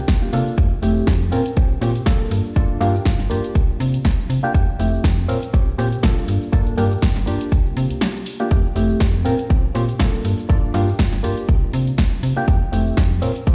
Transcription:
0.08 C2, kick, snare, closed hi-hat, cabasa
0.21 A#3 D4 F4 G4, cabasa
0.33 C3 A#3 D4 F4 A4, open hi-hat, cabasa
0.48 cabasa
0.58 F2 E4 G4, kick, closed hi-hat, cabasa
0.82 F1 A3 C4 E4 G4, open hi-hat, cabasa
0.97 cabasa
1.07 F2, kick, snare, closed hi-hat, cabasa
1.21 closed hi-hat, cabasa
1.32 A#2 C4 C#4 F4 A#4, open hi-hat, cabasa
1.46 closed hi-hat, cabasa
1.57 A#1 C4 C#4 F4 G4, kick, closed hi-hat, cabasa
1.81 A#2 C4 C#4 F4 G4, open hi-hat, cabasa
1.95 closed hi-hat, cabasa
2.06 A#1 A#3 D4 F4 A4, kick, snare, closed hi-hat, cabasa
2.21 cabasa
2.31 G2, open hi-hat, cabasa
2.46 cabasa
2.56 G1 A#3 D4 F4 A4, kick, closed hi-hat, cabasa
2.70 G2
2.80 G2 A#3 D4 F4 G4, open hi-hat, cabasa
2.95 cabasa
3.05 G1, kick, snare, closed hi-hat, cabasa
3.19 snare, closed hi-hat, cabasa
3.30 G2 A#3 D4 F4 G4, open hi-hat, cabasa
3.44 closed hi-hat, cabasa
3.55 C2, kick, closed hi-hat, cabasa
3.80 C3, open hi-hat, cabasa
3.94 closed hi-hat, cabasa
4.05 C2, kick, snare, closed hi-hat, cabasa
4.20 cabasa
4.30 C3, open hi-hat, cabasa
4.43 A#3 D4 F4 G4, cabasa
4.54 F2, kick, closed hi-hat, cabasa
4.79 F1 A3 C4 E4 G4, open hi-hat, cabasa
4.94 cabasa
5.04 F2, kick, snare, closed hi-hat, cabasa
5.18 closed hi-hat, cabasa
5.28 A#2 C4 C#4 F4 A#4, open hi-hat, cabasa
5.43 closed hi-hat, cabasa
5.53 A#1 C4 C#4 F4 G4, kick, closed hi-hat, cabasa
5.78 A#2 C4 C#4 F4 G4, open hi-hat, cabasa
5.92 closed hi-hat, cabasa
6.03 A#1 A#3 D4 F4 A4, kick, snare, closed hi-hat, cabasa
6.18 cabasa
6.28 G2, open hi-hat, cabasa
6.43 cabasa
6.52 G1 A#3 D4 F4 A4, kick, closed hi-hat, cabasa
6.67 G2, closed hi-hat, cabasa
6.77 G2 A#3 D4 F4 G4, open hi-hat, cabasa
6.91 closed hi-hat, cabasa
7.02 G1, kick, snare, closed hi-hat, cabasa
7.16 snare, closed hi-hat, cabasa
7.26 G2 A#3 D4 F4 G4, open hi-hat, cabasa
7.41 closed hi-hat, cabasa
7.52 C2, kick, closed hi-hat, cabasa
7.66 C3, cabasa
7.77 C3, open hi-hat, cabasa
7.90 C2, closed hi-hat, cabasa
8.01 snare, closed hi-hat, cabasa
8.16 cabasa
8.26 open hi-hat, cabasa
8.40 A#3 D4 F4 G4, closed hi-hat, cabasa
8.51 F2 A3 G4, kick, closed hi-hat, cabasa
8.75 F1 A3 C4 E4 G4, open hi-hat, cabasa
8.90 cabasa
9.00 F2, kick, snare, closed hi-hat, cabasa
9.14 closed hi-hat, cabasa
9.25 A#2 C4 C#4 F4 A#4, open hi-hat, cabasa
9.39 closed hi-hat, cabasa
9.50 A#1 C4 C#4 F4 G4, kick, closed hi-hat, cabasa
9.74 A#2 C4 C#4 F4 G4, open hi-hat, cabasa
9.89 closed hi-hat, cabasa
9.99 A#1 A#3 D4 F4 A4, kick, snare, closed hi-hat, cabasa
10.14 cabasa
10.25 G2, open hi-hat, cabasa
10.39 cabasa
10.49 G1 A#3 D4 F4 A4, kick, closed hi-hat, cabasa
10.63 G2
10.74 G2 A#3 D4 F4 G4, open hi-hat, cabasa
10.89 cabasa
10.99 G1, kick, snare, closed hi-hat, cabasa
11.13 snare, closed hi-hat, cabasa
11.23 G2 A#3 D4 F4 G4, open hi-hat, cabasa
11.38 closed hi-hat, cabasa
11.49 C2, kick, closed hi-hat, cabasa
11.73 C3, open hi-hat, cabasa
11.87 closed hi-hat, cabasa
11.98 C2, kick, snare, closed hi-hat, cabasa
12.13 cabasa
12.23 C3, open hi-hat, cabasa
12.36 A#3 D4 F4 G4, cabasa
12.48 F2, kick, closed hi-hat, cabasa
12.72 F1 A3 C4 E4 G4, open hi-hat, cabasa
12.87 cabasa
12.97 F2, kick, snare, closed hi-hat, cabasa
13.11 closed hi-hat, cabasa
13.22 A#2 C4 C#4 F4 A#4, open hi-hat, cabasa
13.36 closed hi-hat, cabasa
13.47 A#1 C4 C#4 F4 G4, kick, closed hi-hat, cabasa

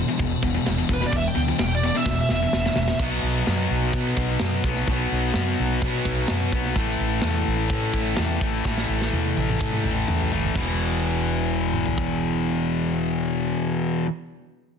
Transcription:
0.08 E2 B2
0.19 E1 E2 B2, kick, crash
0.42 E1 E2 B2, kick, crash
0.54 E2 B2
0.66 E1 E2 B2, snare, crash
0.78 E2 B2
0.89 E1 E2 B2, kick, crash
0.94 B4
1.01 E2 B2, snare
1.07 D5
1.12 E1 E2 B2, kick, crash
1.17 E5
1.28 G5
1.35 D2 E2 B2, crash
1.48 E2 B2
1.58 E1 E2 B2, snare, crash
1.75 D5
1.83 E2 B2 D5, crash
1.95 E2 B2 E5
2.06 E1 E2 B2, kick, snare
2.21 E5
2.29 E1 E2 B2 E5, snare
2.42 E2 B2
2.53 E1 E2 B2, snare
2.65 E2 B2, snare
2.76 E1 E2 B2, snare
2.88 E2 B2, snare
2.99 B1 B2 F#3, kick, crash
3.03 B3
3.23 B1
3.47 F#2, snare, open hi-hat
3.71 B1
3.93 B2 F#3, kick, open hi-hat
3.97 B3
4.17 B1, kick
4.39 F#2, snare, open hi-hat
4.64 B1 F#3 B3, kick
4.68 B2
4.76 snare
4.87 B1 B2, kick, open hi-hat
4.91 F#3 B3
5.12 B1
5.34 F#2, snare, open hi-hat
5.60 B1
5.81 B2 F#3, kick, open hi-hat
5.85 B3
6.05 B1, kick
6.28 F#2, snare, open hi-hat
6.52 B1 B2 F#3 B3, kick
6.65 snare
6.75 A1 A2 E3 A3, kick, open hi-hat
7.00 A1
7.21 E2, snare, open hi-hat
7.48 A1
7.68 A2 E3 A3, kick, open hi-hat
7.94 A1, kick
8.16 E2, snare, open hi-hat
8.41 A1 E3 A3, kick
8.45 A2
8.65 A1 A2 E3 A3, kick, snare
8.77 snare
8.89 A1
9.02 snare
9.13 E2, high tom
9.37 A1, high tom
9.49 mid tom
9.59 A2 E3 A3, kick
9.73 mid tom
9.84 A1, mid tom
10.08 E2, mid tom
10.20 floor tom
10.32 F#1 A2 E3 A3, floor tom
10.44 floor tom
10.54 E1 E2 B2, kick, crash
10.58 E3
11.73 mid tom
11.86 floor tom
11.98 kick

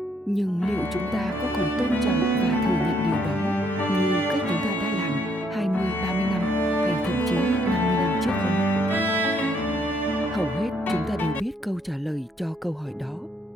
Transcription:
0.62 D2 F#3 F#4
0.78 D4
0.95 F#4
1.12 A2
1.29 D2 D4 D5
1.45 D4
1.60 F#4
1.76 A2
1.91 D2 B3 B4
2.06 C#4
2.21 F#4
2.35 A2
2.51 D2 A3 A4
2.65 C#4
2.80 F#4
2.97 A2
3.12 G2 G3 G4
3.29 D4
3.45 G4
3.62 D3
3.77 G2 D4 D5
3.95 D4
4.10 G4
4.28 D3
4.42 A2 C#4 C#5
4.52 D4
4.59 A3 C#4
4.77 E4
4.92 E3
5.09 A2
5.25 A3
5.41 E4
5.58 E3
5.74 D2 F#3 F#4
5.91 A3
6.08 D4
6.25 A2
6.42 D2 D4 D5
6.58 A3
6.73 D4
6.89 A2
7.04 D2 B3 B4
7.20 A3
7.36 C#4
7.52 A2
7.67 D2 A3 A4
7.82 A3
7.97 C#4
8.13 A2
8.26 G2 G3 G4
8.43 B3
8.59 D4
8.75 D3
8.89 A2 E4 E5
9.08 A3
9.24 C#4
9.38 E3 C#4 C#5
9.54 D2 D4 D5
9.74 A3
9.91 D4
10.07 A2
10.23 D2
10.39 A3
10.55 D4
10.72 A2
10.86 D2 F#3 F#4
11.19 A3 A4
11.34 C#4 C#5

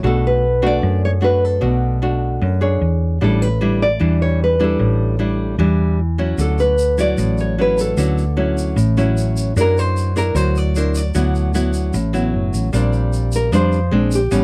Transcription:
0.03 B1 B2 A3 D4 F#4 A4
0.27 B4
0.62 A3 D4 F#4
0.67 D5
0.82 F#2
1.05 C#5
1.21 A3 D4 F#4 B4
1.45 A4
1.61 B1 B2 A3 D4 F#4
2.02 A3 D4 F#4
2.41 F#2
2.61 D4 G#4 C#5
2.81 E2
3.21 A1 A2 G3 D4 E4 A4
3.42 B4
3.61 G3 D4 E4
3.82 D5
4.00 E2 E3 G3 D4 E4
4.22 C#5
4.44 B4
4.60 G3 D4 E4
4.64 A4
4.79 A1 A2
5.19 G3 D4 E4
5.58 E2 E3 G3 D4 E4
6.18 F#3 C#4 E4
6.38 D2 D3 A4, shaker
6.59 B4, shaker
6.78 shaker
6.98 F#3 E4 D5, shaker
7.18 A1 A2, shaker
7.38 C#5, shaker
7.58 F#3 C#4 E4 B4
7.78 A4, shaker
7.97 D2 D3 F#3 C#4 E4, shaker
8.18 shaker
8.37 F#3 C#4 E4
8.58 shaker
8.76 A1 A2, shaker
8.97 F#3 C#4 E4, shaker
9.17 shaker
9.37 shaker
9.56 F#2 F#3 D4 E4 A#4, shaker
9.61 A#4
9.77 C5, shaker
9.97 shaker
10.16 D4 E4 A#4, shaker
10.35 D2 F#3 C5, shaker
10.56 D5, shaker
10.76 D4 E4 A#4 C5, shaker
10.95 D5, shaker
11.15 D2 D3 F#3 B3 E4, shaker
11.35 shaker
11.54 F#3 B3 E4, shaker
11.73 shaker
11.94 A1 A2, shaker
12.13 F#3 B3 E4, shaker
12.34 F#1
12.53 A1, shaker
12.73 A#1 A#2 G3 C4 D4, shaker
12.93 shaker
13.13 shaker
13.32 A#4, shaker
13.52 F2 F3 G3 C4 D4 C5, shaker
13.72 shaker
13.91 A#1 G#3 C4 D4
14.12 G4, shaker
14.31 A1 A2 G3 B3 C#4, shaker

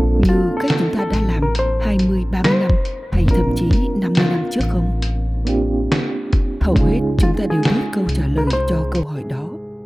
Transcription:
Already playing: A#1 A#3 C4 D4 F4 A4
0.23 kick, closed hi-hat
0.29 F4
0.57 A4
0.68 snare, closed hi-hat
0.99 A4
1.12 A1, closed hi-hat
1.42 A#4
1.55 C5, closed hi-hat
1.99 closed hi-hat
2.44 C5, snare, closed hi-hat
2.70 kick
2.85 closed hi-hat
3.12 F1
3.25 A#1 A#3 C4 D4, kick, closed hi-hat
3.31 F4 A#4
3.71 kick, closed hi-hat
4.15 F4, snare, closed hi-hat
4.59 A1, closed hi-hat
5.02 closed hi-hat
5.45 A#3 C4 D4 F4, closed hi-hat
5.49 G4
5.92 snare, closed hi-hat
6.33 kick, closed hi-hat
6.61 D2
6.73 C#2 G#3 C#4 D#4, kick, closed hi-hat
6.79 F4 G#4
7.19 kick, closed hi-hat
7.23 F4
7.50 G#4
7.63 snare, closed hi-hat
8.07 C2, closed hi-hat
8.38 A#4
8.47 B4, closed hi-hat
8.53 C5
8.95 closed hi-hat

